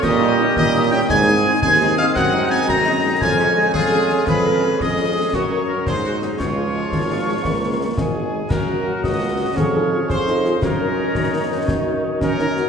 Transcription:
0.02 tuba A#2, trombone section G3 C#4, woodwind section G4, trumpet section D#5, piccolo D#6, concert bass drum, snare, crash
0.22 french horn section G3 C#4 D#4
0.40 french horn section G3 C#4 D#4
0.56 tuba A#2, trumpet section D#5, piccolo D#6, concert bass drum, snare
0.74 french horn section G3 C#4 D#4
0.91 french horn section G3 C#4 D#4, trumpet section G5, piccolo G6
1.09 tuba G#2, trombone section G#3 C4, woodwind section G#4, trumpet section G#5, piccolo G#6, concert bass drum, snare
1.28 french horn section G#3 C4 D#4
1.45 french horn section G#3 C4 D#4
1.61 tuba D#2, trumpet section G#5, piccolo G#6, concert bass drum, snare
1.81 french horn section G#3 C4 D#4, snare
1.97 french horn section G#3 C4 D#4, trumpet section F5, piccolo F6, snare
2.15 tuba F#2, woodwind section D#4, trumpet section F#5, piccolo F#6, concert bass drum, snare, crash
2.34 french horn section G#3 C4 D#4
2.50 french horn section G#3 C4 D#4, trumpet section G#5, piccolo G#6
2.68 tuba F#2, trumpet section A#5, piccolo A#6, concert bass drum, snare
2.86 french horn section G#3 C4 D#4
3.04 french horn section G#3 C4 D#4
3.20 tuba F2, trombone section G#3 C#4, woodwind section F4, trumpet section G#5, piccolo G#6, concert bass drum, snare
3.39 french horn section G#3 C#4 G#4, woodwind section C#4
3.56 french horn section G#3 C#4 G#4, woodwind section D#4
3.74 tuba F2, woodwind section F4, trumpet section G#4, piccolo G#5, concert bass drum, snare
3.92 french horn section G#3 C#4 G#4, snare
4.10 french horn section G#3 C#4 G#4, snare
4.27 tuba F2, woodwind section G#4, trumpet section B4, piccolo B5, concert bass drum, snare, crash
4.45 french horn section G#3 C#4 G#4, woodwind section A#4
4.63 french horn section G#3 C#4 G#4, woodwind section G#4
4.79 tuba F2, trumpet section D#5, piccolo D#6, concert bass drum, snare
4.99 french horn section G#3 C#4 G#4
5.16 french horn section G#3 C#4 G#4
5.33 tuba F#2, trombone section F#3 A#3, woodwind section F#4, trumpet section C#5, piccolo C#6, concert bass drum, snare
5.51 french horn section F#3 C#4 A#4, woodwind section G#4
5.68 french horn section F#3 C#4 A#4, woodwind section A#4
5.85 tuba G#2, trombone section G#3, woodwind section G#4, trumpet section C5, piccolo C6, concert bass drum, snare
6.03 french horn section F#3 G#3 G#4, woodwind section F#4, snare
6.22 french horn section F#3 G#3 G#4, woodwind section D#4, snare
6.37 tuba C#2, trombone section F3 G#3, woodwind section F4, trumpet section C#5, piccolo C#6, concert bass drum, snare, crash
6.57 french horn section F3 G#3 G#4
6.74 french horn section F3 G#3 G#4
6.92 tuba G#1, euphonium F3, concert bass drum, snare
7.09 french horn section F3 G#3 G#4
7.27 french horn section F3 G#3 G#4
7.44 tuba C#2, euphonium A#3, concert bass drum, snare
7.62 french horn section F3 G#3 G#4
7.80 french horn section F3 G#3 G#4
7.97 tuba G#1, euphonium G#3, trumpet section G#4, piccolo G#5, concert bass drum, snare
8.15 french horn section F3 G#3 G#4
8.34 french horn section F3 G#3 G#4
8.49 tuba F#2, trombone section F#3 C#4, woodwind section F#4 F#5, trumpet section A#4, piccolo A#5, concert bass drum, snare, crash
8.69 french horn section F#3 A#3 F#4
8.86 french horn section F#3 A#3 F#4
9.03 tuba C#2, euphonium F#4, trumpet section D#5, piccolo D#6, concert bass drum, snare
9.21 french horn section F#3 A#3 F#4
9.39 french horn section F#3 A#3 F#4
9.55 tuba F2, trombone section F3, woodwind section G#4 F5, euphonium G#4, trumpet section C#5, piccolo C#6, concert bass drum, snare
9.75 french horn section C#4 F4 G#4, euphonium D#4
9.91 french horn section C#4 F4 G#4, euphonium F4
10.08 tuba F2, euphonium G#4, trumpet section C5, piccolo C6, concert bass drum, snare
10.27 french horn section C#4 F4 G#4, euphonium D#4, woodwind section D#5, snare
10.45 french horn section C#4 F4 G#4, euphonium F4, snare
10.62 tuba F#2, trombone section D#3 C#4, euphonium C#4, woodwind section D#4 C#5, trumpet section A#4, piccolo A#5, concert bass drum, snare, crash
10.81 french horn section C#4 D#4 A#4
10.98 french horn section C#4 D#4 A#4
11.15 tuba F#2, euphonium D#4, concert bass drum, snare
11.34 french horn section C#4 D#4 A#4
11.51 french horn section C#4 D#4 A#4
11.68 tuba F#2, concert bass drum, snare
11.86 french horn section C#4 D#4 A#4
12.04 french horn section C#4 D#4 A#4
12.20 tuba F#2, euphonium C#4, woodwind section D#4 C#5, trumpet section A#4, piccolo A#5, concert bass drum, snare
12.39 french horn section C#4 D#4 A#4, euphonium D#4, snare
12.56 french horn section C#4 D#4 A#4, euphonium F#4, snare

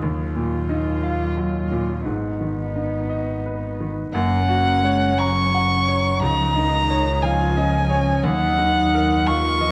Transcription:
0.02 double bass D#2, grand piano D#2, cello F#3, violin F4
0.36 grand piano A#2
0.69 grand piano D#4
1.03 grand piano F5
1.37 grand piano F#3
1.72 grand piano A#2
2.06 double bass G#1, grand piano G#2, cello B3, violin D#4
2.41 grand piano D#3
2.76 grand piano D#4
3.10 grand piano D#5
3.46 grand piano B4
3.80 grand piano D#3
4.13 double bass F#1, grand piano F#2, cello A#3, viola C#4, violin F#5
4.48 cello A#3, grand piano F#4
4.83 cello G#3, grand piano C#5
5.18 cello F#3, grand piano A#5, violin C#6
5.55 grand piano F#5
5.88 grand piano C#5
6.21 double bass C#2, grand piano C#2, cello F3, viola D#4, violin A#5
6.55 cello D#3, grand piano D#4
6.90 cello D#3, grand piano C#5
7.22 cello F3, viola F4, grand piano F5, violin G#5
7.57 viola C#4, grand piano D#5
7.90 viola C#4, grand piano C#5
8.24 grand piano D#2, double bass D#2, cello F#3, viola D#4, violin F#5
8.58 grand piano D#4
8.94 grand piano A#4
9.27 cello D#3, viola F4, grand piano F5, violin C#6
9.61 cello F3, grand piano D#5

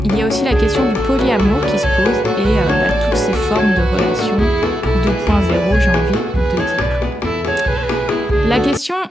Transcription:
Already playing: upright bass C#2
0.09 nylon-string guitar F#3 A3 C#4 F#4, davul high
0.20 davul high
0.29 nylon-string guitar F#3 A3 C#4 F#4, davul high
0.41 davul high
0.51 upright bass D2, violin D4, clarinet G#4, davul low
0.75 nylon-string guitar F#3 A3 D4 F#4, violin F#4, clarinet A4, davul high
0.95 upright bass A1, violin F#4, clarinet A4, davul high
1.18 nylon-string guitar F#3 A3 D4 F#4, violin G#4, clarinet B4, davul high
1.29 davul high
1.39 upright bass D2, violin F#4, clarinet A4, davul high, davul low
1.45 violin E4, clarinet G#4
1.50 violin F#4, clarinet A4, davul high
1.63 nylon-string guitar F#3 A3 D4 F#4, violin B4, clarinet D5, davul high
1.83 upright bass A1, violin A4, clarinet C#5, davul low
2.04 nylon-string guitar F#3 A3 D4 F#4, violin G#4, clarinet B4, davul high
2.16 davul high
2.24 nylon-string guitar F#3 A3 D4 F#4, violin F#4, clarinet A4, davul high
2.45 upright bass D2, violin F#4, clarinet B4, davul low
2.67 nylon-string guitar F#3 A3 D4 F#4, clarinet C#5, davul high
2.71 violin A4
2.89 upright bass A1, violin A4, clarinet D5, davul high
3.10 nylon-string guitar F#3 A3 D4 F#4, violin G#4, clarinet B4, davul high
3.22 davul high
3.32 upright bass D2, violin F#4, clarinet A4, davul high, davul low
3.45 davul high
3.54 nylon-string guitar F#3 A3 D4 F#4, violin A4, davul high
3.58 clarinet C#5
3.77 upright bass A1, violin F#4, clarinet B4, davul low
3.97 nylon-string guitar F#3 A3 D4 F#4, davul high
4.09 davul high
4.16 nylon-string guitar F#3 A3 D4 F#4, davul high
4.21 violin F#4, clarinet A4
4.38 upright bass E2, violin E4, clarinet G#4, davul low
4.62 nylon-string guitar G#3 B3 E4 G#4, violin F#4, clarinet A4, davul high
4.83 upright bass B1, violin E4, clarinet A4, davul high
5.06 nylon-string guitar G#3 B3 E4 G#4, violin G#4, clarinet B4, davul high
5.18 davul high
5.27 upright bass E2, violin E4, clarinet A4, davul high, davul low
5.39 davul high
5.49 nylon-string guitar G#3 B3 E4 G#4, clarinet D5, davul high
5.53 violin B4
5.71 upright bass B1, clarinet C#5, davul low
5.75 violin G#4
5.93 nylon-string guitar G#3 B3 E4 G#4, violin G#4, clarinet B4, davul high
6.04 davul high
6.13 nylon-string guitar G#3 B3 E4 G#4, violin F#4, clarinet A4, davul high
6.34 upright bass E2, violin G#4, clarinet B4, davul low
6.46 davul high
6.57 nylon-string guitar G#3 B3 E4 G#4, violin A4, clarinet C#5, davul high
6.79 upright bass B1, violin B4, clarinet D5, davul high
7.01 nylon-string guitar G#3 B3 E4 G#4, davul high
7.12 davul high
7.22 upright bass E2, violin E4, clarinet A4, davul high
7.34 davul high
7.45 nylon-string guitar G#3 B3 E4 G#4, violin A4, clarinet C#5, davul high
7.55 davul high
7.66 upright bass B1, violin G#4, clarinet B4, davul low
7.74 violin A4, clarinet C#5
7.79 clarinet B4, davul high
7.84 violin G#4
7.89 nylon-string guitar G#3 B3 E4 G#4, davul high
8.09 nylon-string guitar G#3 B3 E4 G#4, violin E4, clarinet G#4, davul high
8.20 davul high
8.29 upright bass D2, clarinet G#4, davul low
8.33 violin D4
8.53 nylon-string guitar A3 D4 F#4 A4, violin F#4, clarinet A4
8.73 clarinet A4, davul high

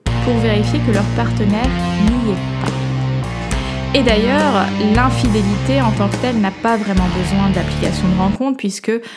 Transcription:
0.06 picked electric bass A#1, distorted electric guitar A#2, kick, crash
0.64 crash
0.93 snare, crash
1.49 picked electric bass A#1, distorted electric guitar A#2, crash
1.64 picked electric bass F2, distorted electric guitar F3, kick
1.79 crash
2.07 picked electric bass C2, distorted electric guitar C3, kick
2.37 crash
2.65 picked electric bass C2, distorted electric guitar C3, snare, crash
3.22 picked electric bass A#1, distorted electric guitar A#2, crash
3.40 snare
3.52 picked electric bass C2, distorted electric guitar C3, kick, crash
4.08 picked electric bass G2, distorted electric guitar G3, kick, crash
4.38 snare, crash
4.95 picked electric bass A#1, distorted electric guitar A#2, kick, crash
5.25 picked electric bass A#1, distorted electric guitar A#2, kick, crash
5.52 picked electric bass C2, distorted electric guitar C3
5.82 crash
5.96 picked electric bass A#1, distorted electric guitar A#2
6.12 snare, crash
6.68 crash
6.85 snare
6.97 picked electric bass D1, distorted electric guitar D2, kick, crash
7.54 crash
7.83 snare, crash

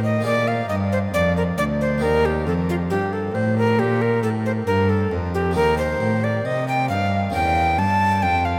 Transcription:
Already playing: harpsichord A2 D#4 G4, cello A2
0.04 recorder D#5
0.21 harpsichord A#3 F4 G#4
0.25 harpsichord A#2, cello A#2, recorder D5
0.48 recorder F5
0.69 cello G2, harpsichord G2, recorder D#5
0.92 recorder C5
1.14 harpsichord F2, cello F2, recorder D5
1.37 recorder A#4
1.58 cello D2, harpsichord D2, recorder D5
1.81 recorder C5
1.98 harpsichord A#3 D#4 G4
2.02 cello D#2, harpsichord D#2, recorder A#4
2.25 recorder G4
2.46 cello F2, harpsichord F2, recorder A4
2.69 recorder F4
2.90 cello G2, harpsichord G2, recorder G4
3.13 recorder A4
3.34 cello A2, harpsichord A2, recorder C5
3.58 recorder A#4
3.79 harpsichord A#2, cello A#2, recorder G4
4.01 recorder A#4
4.23 cello A2, harpsichord A2, recorder A4
4.46 recorder C5
4.67 harpsichord G2, cello G2, recorder A#4
4.89 recorder A4
5.12 harpsichord F2, cello F2
5.34 recorder G4
5.51 harpsichord A#3 D#4 G4
5.56 cello D#2, harpsichord D#2, recorder A#4
5.78 recorder C5
6.00 harpsichord A2, cello A2
6.24 recorder D5
6.45 cello C3, harpsichord C3, recorder D#5
6.68 recorder G5
6.89 cello G2, harpsichord G2, recorder F5
7.30 harpsichord A#3 C#4 A#4, recorder G5
7.34 cello E2, harpsichord E2
7.78 cello G2, harpsichord G2, recorder A5
8.22 cello F2, harpsichord F2, recorder G5
8.45 recorder F5

